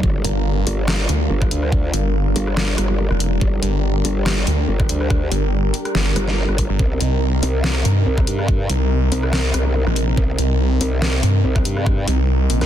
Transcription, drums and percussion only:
0.03 kick loud
0.25 closed hi-hat medium
0.67 open hi-hat loud
0.88 snare loud
1.09 closed hi-hat medium
1.42 kick loud
1.42 cross-stick medium
1.51 closed hi-hat medium
1.63 cross-stick medium
1.72 kick loud
1.94 closed hi-hat medium
2.36 open hi-hat medium
2.47 cross-stick medium
2.57 snare loud
2.78 cross-stick medium
2.78 closed hi-hat medium
3.11 cross-stick medium
3.20 closed hi-hat medium
3.41 kick loud
3.63 closed hi-hat medium
4.05 open hi-hat medium
4.26 snare loud
4.47 closed hi-hat medium
4.80 kick loud
4.80 cross-stick medium
4.89 closed hi-hat medium
5.01 cross-stick medium
5.10 kick loud
5.10 cross-stick medium
5.32 closed hi-hat medium
5.74 open hi-hat medium
5.85 cross-stick medium
5.85 closed hi-hat soft
5.95 snare loud
6.16 cross-stick medium
6.16 closed hi-hat medium
6.28 snare soft
6.49 cross-stick medium
6.58 kick medium
6.58 closed hi-hat medium
6.79 kick loud
7.01 closed hi-hat medium
7.43 open hi-hat medium
7.64 snare loud
7.85 closed hi-hat medium
8.18 kick loud
8.18 cross-stick medium
8.27 closed hi-hat medium
8.39 cross-stick medium
8.48 kick loud
8.70 closed hi-hat medium
9.12 open hi-hat medium
9.23 cross-stick medium
9.33 snare loud
9.54 cross-stick medium
9.54 closed hi-hat medium
9.87 cross-stick medium
9.96 closed hi-hat medium
10.17 kick loud
10.39 closed hi-hat medium
10.81 open hi-hat medium
11.02 snare loud
11.23 closed hi-hat medium
11.56 kick loud
11.56 cross-stick medium
11.65 closed hi-hat medium
11.77 cross-stick medium
11.86 kick loud
11.86 cross-stick medium
12.08 closed hi-hat medium
12.50 open hi-hat loud
12.61 cross-stick medium
12.61 snare soft
12.61 closed hi-hat soft

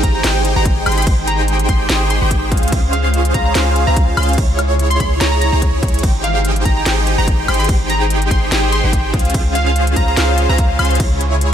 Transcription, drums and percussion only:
0.03 kick medium
0.03 closed hi-hat medium
0.24 snare loud
0.24 closed hi-hat medium
0.24 crash soft
0.45 closed hi-hat medium
0.65 kick loud
0.65 closed hi-hat medium
0.86 closed hi-hat medium
0.86 high woodblock medium
0.92 closed hi-hat medium
0.98 closed hi-hat medium
1.02 closed hi-hat medium
1.07 kick loud
1.07 closed hi-hat medium
1.07 crash soft
1.27 closed hi-hat medium
1.48 closed hi-hat medium
1.59 closed hi-hat medium
1.69 kick medium
1.69 closed hi-hat medium
1.89 snare loud
1.89 closed hi-hat medium
1.89 crash soft
2.10 closed hi-hat medium
2.31 kick medium
2.31 closed hi-hat medium
2.52 kick loud
2.52 closed hi-hat medium
2.57 closed hi-hat medium
2.63 closed hi-hat medium
2.68 closed hi-hat medium
2.72 kick loud
2.72 closed hi-hat medium
2.72 crash soft
2.93 closed hi-hat medium
3.14 closed hi-hat medium
3.25 closed hi-hat medium
3.34 kick medium
3.34 closed hi-hat medium
3.55 snare loud
3.55 closed hi-hat medium
3.55 crash soft
3.76 closed hi-hat medium
3.96 kick loud
3.96 closed hi-hat medium
4.17 closed hi-hat soft
4.17 high woodblock medium
4.23 closed hi-hat medium
4.29 closed hi-hat soft
4.33 closed hi-hat medium
4.38 kick loud
4.38 closed hi-hat medium
4.38 crash medium
4.59 closed hi-hat medium
4.59 high woodblock medium
4.79 closed hi-hat medium
4.91 closed hi-hat medium
5.00 kick medium
5.00 closed hi-hat medium
5.21 snare loud
5.21 closed hi-hat medium
5.21 crash soft
5.42 closed hi-hat medium
5.62 kick medium
5.62 closed hi-hat medium
5.83 kick loud
5.83 closed hi-hat soft
5.88 closed hi-hat medium
5.94 closed hi-hat soft
5.99 closed hi-hat medium
6.03 kick loud
6.03 closed hi-hat medium
6.03 crash medium
6.24 closed hi-hat medium
6.45 closed hi-hat medium
6.56 closed hi-hat medium
6.65 kick medium
6.65 closed hi-hat medium
6.86 snare loud
6.86 closed hi-hat medium
6.86 crash soft
7.07 closed hi-hat medium
7.27 kick loud
7.27 closed hi-hat medium
7.48 closed hi-hat soft
7.48 high woodblock medium
7.54 closed hi-hat medium
7.60 closed hi-hat soft
7.64 closed hi-hat medium
7.69 kick loud
7.69 closed hi-hat medium
7.69 crash soft
7.90 closed hi-hat medium
8.10 closed hi-hat medium
8.22 closed hi-hat medium
8.31 kick medium
8.31 closed hi-hat medium
8.52 snare loud
8.52 closed hi-hat medium
8.52 crash soft
8.72 closed hi-hat medium
8.93 kick medium
8.93 closed hi-hat medium
9.14 kick loud
9.14 closed hi-hat medium
9.19 closed hi-hat medium
9.25 closed hi-hat soft
9.30 closed hi-hat medium
9.34 kick loud
9.34 closed hi-hat medium
9.34 crash medium
9.55 closed hi-hat medium
9.76 closed hi-hat medium
9.87 closed hi-hat medium
9.96 kick medium
9.96 closed hi-hat medium
10.17 snare loud
10.17 closed hi-hat medium
10.17 crash soft
10.38 closed hi-hat medium
10.58 kick loud
10.58 closed hi-hat medium
10.79 closed hi-hat soft
10.79 high woodblock medium
10.85 closed hi-hat medium
10.91 closed hi-hat medium
10.95 closed hi-hat medium
11.00 kick loud
11.00 closed hi-hat medium
11.00 crash medium
11.21 closed hi-hat medium
11.41 closed hi-hat medium

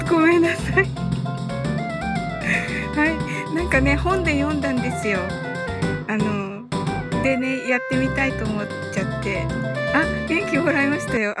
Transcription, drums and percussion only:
0.06 pandeiro medium
0.20 pandeiro soft
0.32 pandeiro medium
0.44 pandeiro medium
0.58 pandeiro medium
0.73 pandeiro soft
0.84 pandeiro medium
0.96 pandeiro medium
1.12 pandeiro medium
1.26 pandeiro soft
1.37 pandeiro medium
1.49 pandeiro medium
1.64 pandeiro medium
1.78 pandeiro soft
1.89 pandeiro medium
2.01 pandeiro medium
2.15 pandeiro medium
2.29 pandeiro soft
2.41 pandeiro medium
2.53 pandeiro medium
2.68 pandeiro medium
2.82 pandeiro soft
2.93 pandeiro medium
3.05 pandeiro medium
3.20 pandeiro medium
3.34 pandeiro soft
3.46 pandeiro medium
3.58 pandeiro medium
3.73 pandeiro medium
3.87 pandeiro soft
3.98 pandeiro medium
4.10 pandeiro medium
4.25 pandeiro medium
4.39 pandeiro soft
4.50 pandeiro medium
4.62 pandeiro medium
4.77 pandeiro medium
4.91 pandeiro soft
5.02 pandeiro medium
5.15 pandeiro medium
5.29 pandeiro medium
5.43 pandeiro soft
5.55 pandeiro medium
5.67 pandeiro medium
5.82 pandeiro loud
6.20 pandeiro loud
6.72 pandeiro loud
6.87 pandeiro loud
7.12 pandeiro loud
7.92 pandeiro medium
8.06 pandeiro soft
8.17 pandeiro medium
8.30 pandeiro medium
8.45 pandeiro medium
8.59 pandeiro soft
8.70 pandeiro medium
8.82 pandeiro medium
8.97 pandeiro medium
9.10 pandeiro soft
9.22 pandeiro medium
9.35 pandeiro medium
9.49 pandeiro medium
9.64 pandeiro soft
9.75 pandeiro medium
9.87 pandeiro soft
10.02 pandeiro medium
10.17 pandeiro soft
10.27 pandeiro medium
10.40 pandeiro medium
10.55 pandeiro medium
10.69 pandeiro soft
10.80 pandeiro medium
10.92 pandeiro medium
11.07 pandeiro medium

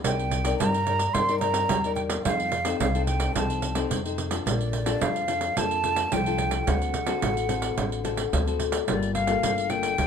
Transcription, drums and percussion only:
0.04 pandeiro medium
0.19 pandeiro soft
0.31 pandeiro medium
0.45 pandeiro medium
0.60 pandeiro medium
0.74 pandeiro soft
0.87 pandeiro medium
0.99 pandeiro medium
1.14 pandeiro medium
1.29 pandeiro soft
1.41 pandeiro medium
1.54 pandeiro medium
1.69 pandeiro medium
1.84 pandeiro soft
1.96 pandeiro soft
2.10 pandeiro medium
2.25 pandeiro medium
2.40 pandeiro soft
2.52 pandeiro medium
2.65 pandeiro medium
2.80 pandeiro medium
2.95 pandeiro soft
3.07 pandeiro medium
3.20 pandeiro medium
3.35 pandeiro medium
3.50 pandeiro soft
3.62 pandeiro medium
3.75 pandeiro medium
3.91 pandeiro medium
4.06 pandeiro soft
4.18 pandeiro medium
4.31 pandeiro medium
4.47 pandeiro medium
4.61 pandeiro soft
4.73 pandeiro medium
4.86 pandeiro medium
5.01 pandeiro medium
5.16 pandeiro soft
5.28 pandeiro medium
5.41 pandeiro medium
5.57 pandeiro medium
5.71 pandeiro soft
5.84 pandeiro medium
5.96 pandeiro medium
6.12 pandeiro medium
6.26 pandeiro soft
6.38 pandeiro medium
6.51 pandeiro medium
6.67 pandeiro medium
6.82 pandeiro soft
6.94 pandeiro medium
7.07 pandeiro medium
7.22 pandeiro medium
7.37 pandeiro soft
7.49 pandeiro medium
7.62 pandeiro medium
7.78 pandeiro medium
7.92 pandeiro soft
8.05 pandeiro medium
8.17 pandeiro medium
8.33 pandeiro medium
8.48 pandeiro soft
8.59 pandeiro medium
8.72 pandeiro medium
8.88 pandeiro medium
9.03 pandeiro soft
9.15 pandeiro medium
9.27 pandeiro medium
9.43 pandeiro medium
9.58 pandeiro soft
9.70 pandeiro medium
9.83 pandeiro medium
9.98 pandeiro medium

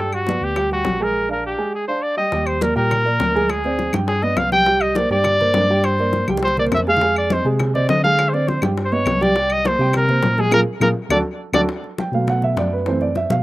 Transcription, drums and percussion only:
0.13 high conga soft
0.13 claves medium
0.27 high bongo medium
0.27 high conga medium
0.43 high conga soft
0.56 high bongo medium
0.56 high conga soft
0.56 claves medium
0.71 high conga soft
0.85 high bongo medium
0.85 low bongo medium
0.85 high conga medium
2.32 high bongo medium
2.32 high conga soft
2.47 high conga soft
2.47 claves medium
2.61 high bongo medium
2.61 high conga medium
2.77 high conga soft
2.91 high bongo medium
2.91 high conga soft
2.91 low conga medium
2.91 claves medium
3.07 high conga soft
3.20 high bongo medium
3.20 low bongo medium
3.20 high conga medium
3.37 high conga medium
3.50 high bongo medium
3.50 high conga soft
3.50 claves medium
3.64 high bongo soft
3.64 high conga soft
3.79 high bongo medium
3.79 high conga medium
3.93 high conga medium
3.93 claves medium
4.08 high bongo medium
4.08 high conga soft
4.23 high bongo soft
4.23 high conga soft
4.37 high bongo medium
4.37 low bongo medium
4.37 high conga medium
4.37 claves medium
4.52 high bongo soft
4.52 high conga medium
4.66 high bongo medium
4.66 high conga soft
4.81 high conga soft
4.81 claves medium
4.95 high bongo medium
4.95 high conga medium
5.11 high conga soft
5.24 high bongo medium
5.24 high conga soft
5.24 low conga medium
5.24 claves medium
5.41 high conga soft
5.41 low conga medium
5.54 high bongo medium
5.54 low bongo loud
5.54 high conga medium
5.84 high bongo medium
5.84 high conga soft
5.84 claves medium
5.98 high bongo soft
5.98 high conga soft
6.13 high bongo medium
6.13 high conga medium
6.28 high conga medium
6.28 claves medium
6.37 high conga medium
6.43 high bongo medium
6.48 low conga medium
6.57 high bongo soft
6.57 low conga medium
6.66 low conga medium
6.72 high bongo medium
6.72 low bongo medium
6.72 claves medium
6.77 low conga medium
6.87 high bongo soft
6.97 low conga loud
7.01 high bongo medium
7.01 high conga soft
7.16 high conga soft
7.16 claves medium
7.30 high bongo medium
7.30 high conga medium
7.45 high conga soft
7.59 high bongo medium
7.59 high conga soft
7.59 low conga medium
7.59 claves medium
7.75 high conga soft
7.75 low conga medium
7.89 high bongo medium
7.89 low bongo medium
7.89 high conga medium
8.04 high conga medium
8.19 high bongo medium
8.19 high conga soft
8.19 claves medium
8.34 high bongo soft
8.34 high conga soft
8.48 high bongo medium
8.48 high conga medium
8.62 high conga loud
8.62 claves medium
8.77 high bongo medium
8.77 high conga soft
8.92 high bongo soft
8.92 high conga soft
9.06 high bongo medium
9.06 low bongo medium
9.06 high conga medium
9.06 claves medium
9.21 high bongo soft
9.21 high conga medium
9.36 high bongo medium
9.36 high conga soft
9.50 high conga soft
9.50 claves medium
9.65 high bongo medium
9.65 high conga medium
9.80 high conga soft
9.93 high bongo medium
9.93 high conga soft
9.93 low conga medium
9.93 claves medium
10.09 high conga soft
10.09 low conga medium
10.23 high bongo medium
10.23 low bongo medium
10.23 high conga medium
10.38 high conga medium
10.52 low bongo loud
10.52 high conga medium
10.52 claves loud
10.81 low bongo loud
10.81 high conga loud
10.81 claves loud
11.10 low bongo loud
11.10 high conga medium
11.10 claves loud
11.54 low bongo loud
11.54 high conga loud
11.54 claves loud
11.69 high bongo medium
11.69 high conga soft
11.84 high conga soft
11.98 high bongo medium
11.98 high conga loud
12.13 high conga soft
12.27 high bongo medium
12.27 high conga soft
12.27 low conga medium
12.42 high conga soft
12.42 low conga medium
12.57 high bongo medium
12.57 low bongo medium
12.57 high conga medium
12.86 high bongo medium
12.86 high conga soft
13.01 high bongo soft
13.01 high conga soft
13.15 high bongo medium
13.15 high conga medium
13.30 high conga loud

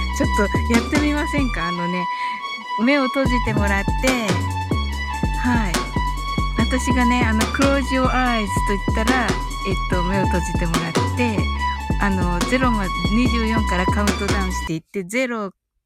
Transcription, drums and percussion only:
0.13 closed hi-hat medium
0.24 closed hi-hat medium
0.33 closed hi-hat medium
0.44 closed hi-hat medium
0.55 closed hi-hat medium
0.65 closed hi-hat medium
0.75 snare loud
0.75 clap medium
0.86 closed hi-hat medium
0.96 snare loud
0.96 clap medium
1.07 closed hi-hat medium
1.17 closed hi-hat medium
1.27 closed hi-hat medium
1.38 closed hi-hat medium
3.25 closed hi-hat medium
3.46 closed hi-hat medium
3.57 closed hi-hat medium
3.67 closed hi-hat medium
3.78 closed hi-hat medium
3.88 closed hi-hat medium
3.98 closed hi-hat medium
4.08 snare loud
4.08 clap medium
4.19 closed hi-hat medium
4.29 snare loud
4.29 clap medium
4.40 closed hi-hat medium
4.50 closed hi-hat medium
4.61 closed hi-hat medium
4.71 closed hi-hat medium
4.92 closed hi-hat medium
5.13 closed hi-hat medium
5.24 closed hi-hat medium
5.33 closed hi-hat medium
5.44 closed hi-hat medium
5.55 closed hi-hat medium
5.65 closed hi-hat medium
5.75 snare loud
5.75 clap medium
5.86 closed hi-hat medium
5.96 closed hi-hat medium
6.07 closed hi-hat medium
6.17 closed hi-hat medium
6.27 closed hi-hat medium
6.38 closed hi-hat medium
6.59 closed hi-hat medium
6.80 closed hi-hat medium
6.90 closed hi-hat medium
7.00 closed hi-hat loud
7.11 closed hi-hat medium
7.21 closed hi-hat medium
7.32 closed hi-hat medium
7.41 snare loud
7.41 clap medium
7.53 closed hi-hat medium
7.62 snare loud
7.62 clap medium
7.73 closed hi-hat medium
7.83 closed hi-hat medium
7.94 closed hi-hat medium
8.04 closed hi-hat medium
8.25 closed hi-hat medium
8.46 closed hi-hat medium
8.57 closed hi-hat medium
8.67 closed hi-hat medium
8.78 closed hi-hat medium
8.88 open hi-hat medium
8.98 closed hi-hat medium
9.08 snare loud
9.08 clap medium
9.19 closed hi-hat medium
9.29 snare loud
9.29 clap medium
9.40 closed hi-hat medium
9.50 closed hi-hat medium
9.61 closed hi-hat medium
9.71 closed hi-hat medium
9.92 closed hi-hat medium
10.13 closed hi-hat medium
10.24 closed hi-hat medium
10.33 closed hi-hat medium
10.44 closed hi-hat medium
10.55 closed hi-hat medium
10.65 closed hi-hat medium
10.75 snare loud
10.75 clap medium
10.86 closed hi-hat medium
10.96 snare loud
10.96 clap medium
11.07 closed hi-hat medium
11.17 closed hi-hat medium
11.27 closed hi-hat medium
11.38 closed hi-hat medium
11.59 closed hi-hat medium
11.80 closed hi-hat medium
11.90 closed hi-hat medium
12.00 closed hi-hat medium
12.11 closed hi-hat medium
12.21 closed hi-hat medium
12.31 closed hi-hat medium
12.41 snare loud
12.41 clap medium
12.53 closed hi-hat medium
12.63 closed hi-hat medium
12.73 closed hi-hat medium
12.83 closed hi-hat medium
12.94 closed hi-hat medium
13.04 closed hi-hat medium
13.25 closed hi-hat medium
13.47 closed hi-hat medium
13.57 closed hi-hat medium
13.67 closed hi-hat medium
13.78 closed hi-hat medium
13.88 closed hi-hat medium
13.98 closed hi-hat medium
14.08 snare loud
14.08 clap loud
14.19 closed hi-hat medium
14.29 snare loud
14.29 clap medium
14.40 closed hi-hat medium
14.50 closed hi-hat medium
14.61 closed hi-hat medium

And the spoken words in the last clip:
ちょっとやってみませんか？あのね、目を閉じてもらって、はい。私がね、あの、close your eyes と言ったら、えっと、目を閉じてもらって、あの、0ま、24からカウントダウンしていって、0